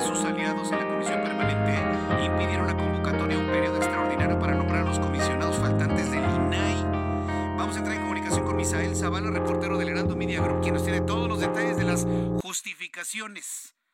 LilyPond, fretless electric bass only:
\new Staff \with { instrumentName = "Fretless electric bass" } { \clef bass \time 6/8 \key f \minor \tempo 4. = 58 f,,2 aes,,8 e,,8 | f,,2. | f,,2 aes,,8 e,,8 | f,,2. |
f,,2~ f,,8 e,,8 | f,,4. r8 bes,,4 | }